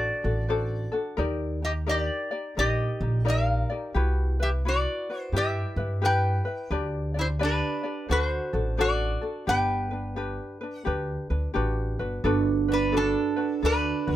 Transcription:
0.00 0.24 D4 medium
0.00 0.24 F#4 medium
0.00 0.91 F#4 medium
0.00 0.23 A4 medium
0.00 0.24 C5 medium
0.00 0.91 D5 medium
0.24 0.86 A1 medium
0.24 0.48 D4 soft
0.24 0.49 F#4 soft
0.24 0.48 A4 soft
0.49 0.93 D4 medium
0.49 0.92 F#4 medium
0.49 0.91 A4 medium
0.49 0.91 C5 medium
0.92 1.18 D4 soft
0.92 1.18 F#4 soft
0.92 1.18 A4 medium
1.17 2.08 D#2 medium
1.17 1.62 D#4 medium
1.17 1.61 G4 medium
1.17 1.62 A#4 medium
1.17 1.63 D5 medium
1.62 1.86 D#4 soft
1.62 1.86 G4 soft
1.62 1.72 G4 medium
1.62 1.71 D#5 medium
1.87 2.32 D#4 medium
1.87 2.31 G4 medium
1.87 2.31 A#4 medium
1.87 2.30 D5 medium
1.87 2.00 D#5 medium
1.91 2.54 G4 medium
2.00 2.58 D5 medium
2.31 2.56 D#4 soft
2.31 2.56 G4 soft
2.31 2.56 D5 medium
2.57 2.86 A#1 medium
2.57 3.01 D#4 medium
2.57 3.00 G4 medium
2.57 3.23 G4 medium
2.57 3.01 A#4 medium
2.57 3.28 D#5 medium
3.01 3.62 A#1 medium
3.01 3.24 D#4 soft
3.01 3.24 G4 soft
3.25 3.70 D#4 medium
3.25 3.70 G4 medium
3.25 3.70 A#4 medium
3.25 3.92 A#4 medium
3.25 3.68 D5 medium
3.30 3.93 F5 medium
3.70 3.96 D#4 soft
3.70 3.93 G4 soft
3.70 3.95 D5 medium
3.94 4.85 C2 medium
3.94 4.40 E4 medium
3.94 4.40 F#4 medium
3.94 4.39 G4 medium
3.94 4.38 B4 medium
4.40 4.64 E4 soft
4.40 4.49 G4 medium
4.40 4.64 B4 soft
4.40 4.49 E5 medium
4.65 5.09 E4 medium
4.65 5.09 F#4 medium
4.65 5.31 F#4 medium
4.65 5.08 B4 medium
4.65 5.21 D5 medium
5.10 5.33 E4 soft
5.10 5.34 F#4 soft
5.10 5.33 B4 medium
5.21 5.37 C5 medium
5.32 5.61 G2 medium
5.32 5.78 E4 medium
5.32 5.77 G4 medium
5.32 5.76 B4 medium
5.36 6.00 G4 medium
5.36 6.07 E5 medium
5.76 6.38 G2 medium
5.76 6.01 E4 soft
5.76 6.02 B4 soft
6.02 6.46 E4 medium
6.02 6.46 G4 medium
6.02 6.44 B4 medium
6.02 6.69 B4 medium
6.06 6.69 G5 medium
6.45 6.71 E4 soft
6.45 6.69 B4 medium
6.71 7.61 D2 medium
6.71 7.15 D4 medium
6.71 7.15 G4 medium
6.71 7.15 B4 medium
6.71 7.13 D5 medium
7.14 7.39 D4 soft
7.14 7.39 G4 soft
7.14 7.40 D5 soft
7.19 7.25 E4 medium
7.19 7.27 C5 medium
7.39 7.85 D4 medium
7.39 8.07 D4 medium
7.39 7.83 G4 medium
7.39 7.84 B4 medium
7.39 7.82 D5 medium
7.45 8.08 B4 medium
7.83 8.08 D4 soft
7.83 8.09 G4 soft
7.83 8.08 D5 soft
8.09 8.38 D2 medium
8.09 8.54 D4 medium
8.09 8.53 F#4 medium
8.09 8.75 F#4 medium
8.09 8.52 A4 medium
8.09 8.23 B4 medium
8.09 8.53 C5 medium
8.23 8.82 C5 medium
8.53 9.15 A1 medium
8.53 8.77 D4 soft
8.53 8.77 F#4 soft
8.53 8.77 A4 soft
8.77 9.22 D4 medium
8.77 9.21 F#4 medium
8.77 9.45 F#4 medium
8.77 9.20 A4 medium
8.77 9.21 C5 medium
8.77 9.51 D5 medium
9.21 9.47 D4 soft
9.21 9.48 F#4 soft
9.21 9.47 A4 soft
9.47 10.37 G1 medium
9.47 9.92 D4 medium
9.47 9.90 G4 medium
9.47 9.90 B4 medium
9.47 11.52 B4 medium
9.47 10.78 G5 medium
9.91 10.15 D4 soft
9.91 10.16 B4 soft
10.16 10.61 D4 medium
10.16 10.60 G4 medium
10.16 10.60 B4 medium
10.61 10.84 D4 soft
10.61 10.84 B4 medium
10.78 11.52 F#5 medium
10.85 11.15 D2 medium
10.85 11.30 D4 medium
10.85 11.30 G4 medium
10.85 11.29 B4 medium
11.30 11.47 D2 medium
11.30 11.53 D4 soft
11.30 11.53 B4 medium
11.54 11.96 A1 medium
11.54 11.99 D4 medium
11.54 11.99 F#4 medium
11.54 11.99 G4 medium
11.54 11.98 B4 medium
11.99 12.22 G1 medium
11.99 12.24 D4 soft
11.99 12.24 F#4 soft
11.99 12.24 B4 soft
12.24 13.14 G1 medium
12.24 14.15 D4 medium
12.24 12.69 D4 loud
12.24 12.68 F#4 medium
12.24 12.68 A4 medium
12.24 12.67 B4 medium
12.68 12.92 D4 soft
12.68 12.93 D4 soft
12.68 12.93 F#4 soft
12.68 12.93 B4 soft
12.73 12.97 B4 medium
12.92 13.37 D4 medium
12.92 13.37 F#4 medium
12.92 13.37 A4 medium
12.92 13.35 B4 medium
12.97 13.60 D4 medium
12.97 13.65 A4 medium
13.36 13.63 D4 soft
13.36 13.63 F#4 soft
13.36 13.62 B4 soft
13.63 13.92 D2 medium
13.63 14.07 D4 medium
13.63 14.15 D4 medium
13.63 14.07 F#4 medium
13.63 14.07 A4 medium
13.63 14.06 B4 medium
13.63 14.15 B4 medium
14.07 14.15 D2 medium
14.07 14.15 D4 soft
14.07 14.15 F#4 medium
14.07 14.15 B4 medium

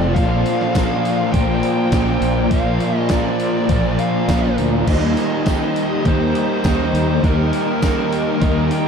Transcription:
0.00 0.13 F1 medium
0.00 0.14 F2 medium
0.00 0.14 C3 medium
0.00 0.17 F3 medium
0.00 0.15 A3 medium
0.00 0.18 C4 medium
0.00 4.84 F4 medium
0.00 0.11 A4 medium
0.00 0.12 C5 medium
0.00 0.18 D5 loud
0.00 0.11 A5 medium
0.14 0.43 A#1 loud
0.14 0.74 A#2 loud
0.14 0.75 F3 medium
0.14 0.75 A#3 loud
0.14 4.84 C5 medium
0.14 4.84 D5 medium
0.14 1.31 F5 loud
0.14 8.88 A#5 loud
0.14 kick loud
0.14 open hi-hat medium
0.18 0.76 D4 loud
0.46 open hi-hat medium
0.61 snare soft
0.74 1.32 A#2 medium
0.74 1.33 F3 medium
0.74 1.35 A#3 medium
0.74 1.35 D4 medium
0.74 kick loud
0.74 snare loud
0.74 open hi-hat medium
0.74 tambourine loud
1.05 open hi-hat medium
1.32 1.60 A#1 loud
1.32 1.91 A#2 loud
1.32 1.92 F3 loud
1.32 1.93 A#3 loud
1.32 2.51 G5 loud
1.32 kick loud
1.32 open hi-hat medium
1.36 1.93 D4 loud
1.63 open hi-hat medium
1.92 2.19 A#1 medium
1.92 2.50 A#2 medium
1.92 2.51 F3 medium
1.92 2.53 A#3 medium
1.92 2.53 D4 medium
1.92 kick loud
1.92 snare loud
1.92 open hi-hat medium
1.92 tambourine loud
2.21 2.48 A#1 loud
2.21 open hi-hat medium
2.51 2.78 A#1 loud
2.51 3.10 A#2 medium
2.51 3.11 F3 medium
2.51 3.12 A#3 loud
2.51 3.12 D4 loud
2.51 2.98 F5 loud
2.51 kick loud
2.51 open hi-hat medium
2.80 open hi-hat medium
2.98 3.12 D#5 loud
3.09 3.69 A#2 medium
3.09 3.70 F3 medium
3.09 3.71 A#3 medium
3.09 4.02 D5 loud
3.09 kick loud
3.09 snare loud
3.09 open hi-hat medium
3.09 tambourine loud
3.13 3.71 D4 medium
3.40 open hi-hat medium
3.69 3.96 A#1 loud
3.69 4.28 A#2 loud
3.69 4.29 F3 loud
3.69 4.30 A#3 loud
3.69 4.30 D4 loud
3.69 kick loud
3.69 open hi-hat medium
3.99 4.54 F5 medium
3.99 open hi-hat medium
4.29 4.55 A#1 medium
4.29 4.86 A#2 medium
4.29 4.87 F3 medium
4.29 4.89 A#3 medium
4.29 4.87 D4 medium
4.29 kick loud
4.29 snare loud
4.29 open hi-hat medium
4.29 tambourine loud
4.58 4.86 D2 medium
4.58 open hi-hat medium
4.87 5.14 D#2 loud
4.87 5.46 D#3 loud
4.87 5.47 G3 medium
4.87 5.48 A#3 loud
4.87 5.49 D#4 loud
4.87 8.88 G4 medium
4.87 8.88 A#4 medium
4.87 8.88 D#5 medium
4.87 6.07 D#5 loud
4.87 kick loud
4.87 crash loud
5.17 open hi-hat medium
5.46 6.05 D#3 medium
5.46 6.05 G3 medium
5.46 6.07 A#3 medium
5.46 6.07 D#4 medium
5.46 kick loud
5.46 snare loud
5.46 open hi-hat medium
5.46 tambourine loud
5.76 open hi-hat medium
6.05 6.33 D#2 medium
6.05 6.63 D#3 medium
6.05 6.64 G3 loud
6.05 6.66 A#3 loud
6.05 6.66 D#4 loud
6.05 7.28 C5 medium
6.05 kick loud
6.05 open hi-hat medium
6.35 open hi-hat medium
6.64 6.92 D#2 medium
6.64 7.23 D#3 medium
6.64 7.24 G3 medium
6.64 7.25 A#3 medium
6.64 7.25 D#4 medium
6.64 kick loud
6.64 snare loud
6.64 open hi-hat medium
6.64 tambourine loud
6.93 7.21 D#2 medium
6.93 open hi-hat medium
7.23 7.50 D#2 loud
7.23 7.82 D#3 medium
7.23 7.83 G3 loud
7.23 7.84 A#3 loud
7.23 7.84 D#4 loud
7.23 8.76 A#4 medium
7.23 kick loud
7.23 open hi-hat medium
7.53 open hi-hat medium
7.82 8.40 D#3 medium
7.82 8.41 G3 medium
7.82 8.43 A#3 medium
7.82 8.43 D#4 medium
7.82 kick loud
7.82 snare loud
7.82 open hi-hat medium
7.82 tambourine loud
8.12 open hi-hat medium
8.41 8.69 D#2 medium
8.41 8.88 D#3 medium
8.41 8.88 G3 loud
8.41 8.88 A#3 loud
8.41 8.88 D#4 loud
8.41 kick loud
8.41 open hi-hat medium
8.71 8.88 G5 medium
8.71 open hi-hat medium

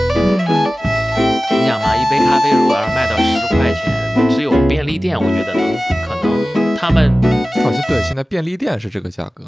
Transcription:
0.00 0.25 E1 medium
0.00 0.11 B4 loud
0.09 0.40 D5 loud
0.15 0.34 G#3 medium
0.15 0.34 B3 soft
0.15 0.34 E4 medium
0.15 0.34 G#4 medium
0.39 0.47 E5 medium
0.46 0.68 G#3 soft
0.46 0.68 B3 soft
0.46 0.55 G#5 loud
0.50 0.69 E4 medium
0.50 0.68 G#4 soft
0.50 0.56 A5 medium
0.55 0.67 G#5 medium
0.65 0.79 D5 medium
0.80 1.13 E5 loud
0.84 1.28 A1 loud
1.11 1.48 G5 loud
1.11 1.17 A5 medium
1.17 1.36 A3 medium
1.17 1.36 C4 medium
1.17 1.37 E4 medium
1.17 1.37 G4 medium
1.48 1.69 A3 medium
1.48 1.70 C4 medium
1.48 1.70 E4 medium
1.48 1.84 E5 loud
1.53 1.70 G4 medium
1.83 2.29 D2 medium
1.83 2.71 A5 loud
2.18 2.37 A3 medium
2.18 2.37 C4 medium
2.18 2.38 D4 medium
2.18 2.38 F4 medium
2.51 2.70 A3 medium
2.51 2.71 C4 medium
2.51 2.71 D4 medium
2.51 2.71 F4 medium
2.69 2.85 D5 loud
2.84 3.30 E2 medium
2.84 3.19 E5 loud
3.17 3.37 A3 medium
3.17 3.37 C4 soft
3.17 3.37 E4 medium
3.17 3.37 A4 medium
3.17 3.37 G5 loud
3.35 3.53 F5 medium
3.50 3.74 E2 medium
3.50 3.70 G#3 medium
3.50 3.70 B3 medium
3.50 3.71 E4 medium
3.50 3.71 G#4 medium
3.50 4.54 E5 loud
3.87 4.31 A1 loud
4.16 4.37 B3 medium
4.16 4.37 C4 medium
4.16 4.38 E4 medium
4.16 4.38 A4 medium
4.51 4.77 C#2 medium
4.51 4.71 B3 medium
4.51 4.72 C#4 medium
4.51 4.72 F4 medium
4.51 4.73 G#4 medium
4.89 5.33 F#2 medium
5.20 5.40 A3 medium
5.20 5.40 C#4 medium
5.20 5.41 E4 soft
5.20 5.41 F#4 medium
5.25 5.60 E5 medium
5.54 5.74 A3 medium
5.54 5.74 C#4 medium
5.54 5.74 E4 medium
5.54 5.75 F#4 medium
5.58 5.74 F#5 medium
5.75 5.93 F#5 medium
5.90 6.33 E2 medium
5.90 6.09 E5 loud
6.09 6.25 C#5 medium
6.23 6.41 G#3 medium
6.23 6.42 B3 medium
6.23 6.42 E4 medium
6.23 6.42 G#4 medium
6.23 6.57 B4 medium
6.54 6.74 G#3 medium
6.54 6.74 B3 medium
6.54 6.75 E4 medium
6.54 6.75 G#4 medium
6.54 6.89 E5 medium
6.89 7.33 B1 loud
7.22 7.41 A3 medium
7.22 7.42 B3 soft
7.22 7.42 D4 medium
7.22 7.42 F#4 medium
7.22 7.33 E5 medium
7.31 7.46 F#5 medium
7.45 7.54 E5 medium
7.52 7.74 A3 medium
7.52 7.70 F#5 medium
7.56 7.74 B3 medium
7.56 7.75 D4 medium
7.56 7.75 F#4 medium
7.71 7.84 F#5 medium
7.83 8.14 E5 loud
7.89 8.14 E2 medium

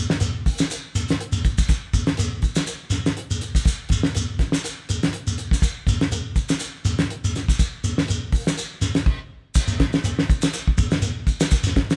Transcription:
0.10 snare medium
0.10 shekere soft
0.20 closed hi-hat medium
0.20 shekere medium
0.46 kick medium
0.46 open hi-hat medium
0.46 shekere soft
0.58 snare medium
0.58 shekere medium
0.71 closed hi-hat medium
0.71 shekere medium
0.95 closed hi-hat soft
0.95 shekere medium
1.08 snare medium
1.08 closed hi-hat medium
1.08 shekere soft
1.20 closed hi-hat medium
1.32 shekere medium
1.44 kick medium
1.44 closed hi-hat soft
1.44 shekere soft
1.58 kick medium
1.58 shekere medium
1.69 kick medium
1.69 closed hi-hat medium
1.69 shekere medium
1.93 kick medium
1.93 closed hi-hat soft
1.93 shekere medium
2.07 snare medium
2.07 closed hi-hat soft
2.07 shekere soft
2.17 closed hi-hat medium
2.17 shekere medium
2.42 kick medium
2.42 closed hi-hat soft
2.42 shekere soft
2.55 snare medium
2.55 closed hi-hat soft
2.55 shekere medium
2.67 closed hi-hat medium
2.67 shekere medium
2.90 snare soft
2.90 closed hi-hat soft
2.90 shekere medium
3.06 snare medium
3.06 closed hi-hat soft
3.06 shekere soft
3.17 closed hi-hat medium
3.31 shekere medium
3.41 closed hi-hat soft
3.41 shekere soft
3.55 kick medium
3.55 closed hi-hat soft
3.55 shekere medium
3.65 kick medium
3.65 closed hi-hat medium
3.65 shekere medium
3.89 kick medium
3.89 closed hi-hat soft
3.89 shekere medium
4.03 snare medium
4.03 shekere soft
4.15 closed hi-hat medium
4.15 shekere medium
4.39 kick medium
4.39 snare soft
4.39 closed hi-hat soft
4.39 shekere soft
4.52 snare medium
4.52 shekere medium
4.64 closed hi-hat medium
4.64 shekere medium
4.89 closed hi-hat soft
4.89 shekere medium
5.03 snare medium
5.03 closed hi-hat medium
5.03 shekere soft
5.13 closed hi-hat medium
5.27 shekere medium
5.38 closed hi-hat medium
5.38 shekere soft
5.51 kick medium
5.51 snare soft
5.51 shekere medium
5.62 kick medium
5.62 closed hi-hat medium
5.62 shekere medium
5.87 kick medium
5.87 closed hi-hat soft
5.87 shekere medium
6.01 snare medium
6.01 closed hi-hat medium
6.01 shekere soft
6.12 closed hi-hat medium
6.12 shekere medium
6.36 kick medium
6.36 closed hi-hat soft
6.36 shekere soft
6.49 snare medium
6.49 closed hi-hat soft
6.49 shekere medium
6.59 closed hi-hat medium
6.59 shekere medium
6.85 closed hi-hat soft
6.85 shekere medium
6.99 snare medium
6.99 closed hi-hat soft
6.99 shekere soft
7.10 closed hi-hat medium
7.24 shekere medium
7.35 snare soft
7.35 closed hi-hat soft
7.35 shekere soft
7.48 kick medium
7.48 closed hi-hat soft
7.48 shekere medium
7.59 kick medium
7.59 closed hi-hat medium
7.59 shekere medium
7.84 closed hi-hat soft
7.84 shekere medium
7.98 snare medium
7.98 shekere soft
8.08 closed hi-hat medium
8.08 shekere medium
8.32 kick medium
8.32 open hi-hat medium
8.32 shekere soft
8.47 snare medium
8.47 shekere medium
8.58 closed hi-hat medium
8.58 shekere medium
8.81 snare soft
8.81 closed hi-hat soft
8.81 shekere medium
8.95 snare medium
8.95 closed hi-hat medium
8.95 shekere soft
9.06 kick medium
9.06 crash medium
9.55 kick medium
9.55 crash medium
9.55 shekere medium
9.68 shekere medium
9.80 kick medium
9.80 snare medium
9.80 closed hi-hat soft
9.93 snare medium
9.93 shekere soft
10.04 closed hi-hat medium
10.04 shekere medium
10.19 snare medium
10.30 kick medium
10.30 closed hi-hat medium
10.30 shekere soft
10.42 snare medium
10.42 closed hi-hat soft
10.42 shekere medium
10.53 closed hi-hat medium
10.53 shekere medium
10.68 kick medium
10.78 kick medium
10.78 closed hi-hat soft
10.78 shekere medium
10.91 snare medium
10.91 shekere soft
11.02 closed hi-hat medium
11.02 shekere medium
11.27 kick medium
11.27 closed hi-hat soft
11.27 shekere soft
11.40 snare medium
11.40 shekere medium
11.51 kick medium
11.51 closed hi-hat medium
11.51 shekere medium
11.63 snare soft
11.63 shekere medium
11.76 kick medium
11.76 snare medium
11.76 closed hi-hat medium
11.90 snare medium
11.90 closed hi-hat medium
11.90 shekere soft

